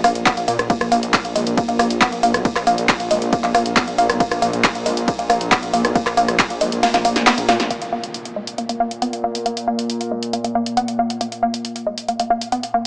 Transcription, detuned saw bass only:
0.04 A#1
0.15 A#1
0.37 A#1
0.48 A#2
0.59 A#1
0.81 A#1
0.92 A#1
1.03 A#1
1.25 A#1
1.36 A#1
1.47 A#1
1.69 A#1
1.79 A#1
1.91 A#1
2.12 A#1
2.23 A#1
2.34 B1
2.56 A#1
2.67 A#1
2.78 A#1
3.00 A#1
3.11 A#1
3.22 A#1
3.44 A#1
3.55 A#1
3.66 A#1
3.88 A#1
3.98 A#1
4.09 B1
4.31 A#1
4.42 A#1
4.53 A#1
4.75 A#1
4.86 A#1
4.97 A#1
5.19 A#1
5.30 A#1
5.41 A#1
5.63 A#1
5.74 A#1
5.85 B1
6.06 A#1
6.17 A#1
6.29 A#1
6.50 A#1
6.61 A#1
6.72 A#1
6.94 A#1
7.05 A#1
7.16 A#1
7.38 A#1
7.49 A#2
7.60 A#1

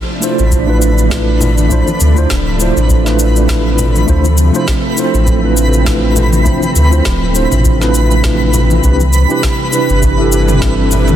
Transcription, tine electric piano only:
0.20 A3 D4 E4 F4 C5
0.66 A3 D4 E4 F4 B4
1.09 A3 D4 E4 F4 B4
1.69 A3 D4 E4 F4 C5
2.15 A3 D4 E4 F4 C5
2.58 A3 D4 E4 F4 C5
3.04 A3 D4 E4 F4 B4
3.47 A3 D4 E4 F4 B4
4.06 A3 D4 E4 F4 C5
4.53 A3 D4 E4 F4 C5
4.96 A3 D4 E4 F4 C5
5.42 A3 D4 E4 F4 B4
5.84 A3 D4 E4 F4 B4
6.44 A3 D4 E4 F4 C5
6.90 A3 D4 E4 F4 C5
7.33 A3 D4 E4 F4 C5
7.80 A3 D4 E4 F4 B4
8.23 A3 D4 E4 F4 B4
8.82 C4 D4 E4 G4 B4
9.28 C4 D4 E4 G4 B4
9.71 C4 D4 E4 G4 B4
10.17 C4 D4 E4 G4 A4
10.60 C4 D4 E4 G4 A4

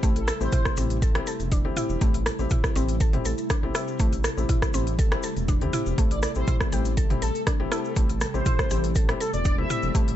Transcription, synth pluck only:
0.03 A3
0.28 A4
0.53 E4
0.78 C4
1.02 A4
1.27 A4
1.52 D4
1.77 E4
2.02 A3
2.26 A4
2.51 E4
2.76 C4
3.01 A4
3.25 A4
3.50 D4
3.75 E4
4.00 A3
4.24 A4
4.49 E4
4.74 C4
4.99 A4
5.24 A4
5.49 D4
5.73 E4
5.98 A3
6.23 A4
6.48 E4
6.73 G4
6.97 A4
7.22 A4
7.47 D4
7.72 E4
7.96 A3
8.21 A4
8.46 E4
8.71 G4
8.96 A4
9.20 A4
9.45 D4
9.70 E4
9.95 A3

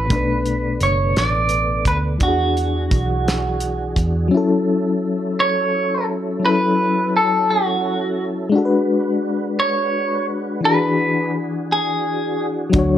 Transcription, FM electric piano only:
Already playing: E4 F#4
0.07 B2 A3
0.13 D4 B4
2.18 E3 D4
2.25 F#4 G#4
4.28 F#3 C#4
4.34 E4 A4
6.40 F#3 C#4
6.45 E4 A4
8.49 G#3 D4
8.55 F#4 A4
8.65 B4
10.61 E3 D4
10.67 F#4 G#4
12.70 F#3 D4
12.76 F#4 C#5

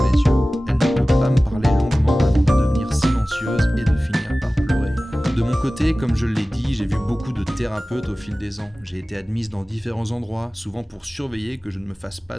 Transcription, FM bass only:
Already playing: B1
0.25 C2
0.69 C2
0.96 C2
1.09 C3
1.65 C2
1.92 D2
2.20 B1
2.48 C2
2.91 D2
3.03 A#1
3.59 A#1
3.86 D2
4.30 C2
4.42 A#1
4.57 B1
4.70 C2
5.13 D2
5.25 A#1
5.81 A#1
6.09 D2
6.52 C2
6.64 F#1
6.80 G1
6.92 G#1
7.35 C#2
7.48 G#1
8.03 G#1
8.31 C#2
8.74 C2
8.86 F#1
9.02 G1
9.14 G#1
9.58 C#2
9.70 G#1
10.26 G#1
10.53 C#2
10.96 C2
11.09 F#1
11.24 G1

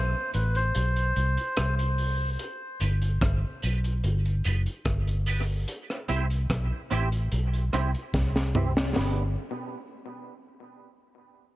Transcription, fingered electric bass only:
Already playing: B1
0.35 A1
0.76 B1
1.17 C2
1.58 C2
2.81 G1
3.22 G1
3.64 B1
4.04 G1
4.46 F#1
4.86 G1
6.10 C2
6.51 B1
6.92 A1
7.33 B1
7.74 C2
8.14 C2
8.97 G1

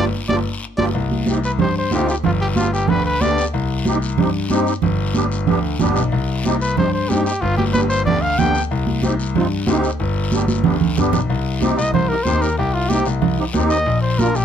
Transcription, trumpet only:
0.29 D5
0.78 D5
1.45 B4
1.61 C5
1.78 C5
1.94 G4
2.10 G4
2.25 F4
2.41 G4
2.56 F4
2.73 G4
2.89 B4
3.06 B4
3.21 D5
6.62 B4
6.78 C5
6.93 C5
7.09 G4
7.26 G4
7.41 F4
7.57 G4
7.73 B4
7.89 C5
8.06 D5
8.22 F5
8.39 G5
11.77 D#5
11.94 C5
12.09 A#4
12.24 C5
12.42 A#4
12.58 G4
12.74 F4
12.89 G4
13.69 D#5
14.01 C5
14.19 A#4
14.36 G4

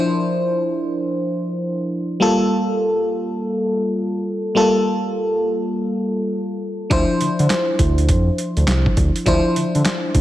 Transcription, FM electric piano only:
Already playing: F3 D4 E4 C5
2.20 G3 A#3 F4 A4
4.55 G3 A#3 F4 A4
6.90 F3 D4 E4 C5
9.26 F3 D4 E4 C5

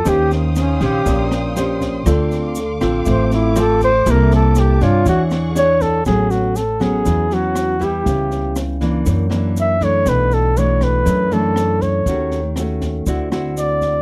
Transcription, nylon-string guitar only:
0.05 D#3 C#4 G4 C5
0.81 C#4 G4 C5
1.06 A#2
1.56 C#4 G4 C5
2.06 D3 C4 F4 A4
2.81 C4 F4 A4
3.05 A3
3.56 C4 F4 A4
4.06 C3 A#3 E4 A4
4.81 D4 G#4 C#5
5.06 E3
5.55 D4 G#4 C#5
6.06 A2 F#3 B3 C#4
6.80 F#3 B3 C#4
7.05 E3
7.31 F#3 B3 C#4
7.79 G3 B3 E4
8.06 C#3
8.81 E3 A#3 D4
9.06 F#2
9.30 E3 A#3 D4
9.81 E3 A3 D4
10.06 B2
10.57 E3 A3 D4
11.05 F#2
11.31 E3 A3 D4
12.07 D#3 A3 C#4 F#4
12.58 A3 C#4 F#4
13.07 D3 C4 E4 F#4
13.32 C4 E4 F#4

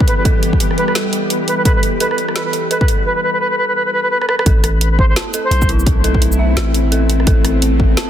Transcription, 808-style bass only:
0.07 E2
0.77 E1
2.53 B1
2.88 E2
4.46 A1
5.51 B1
6.56 A1
7.27 A1

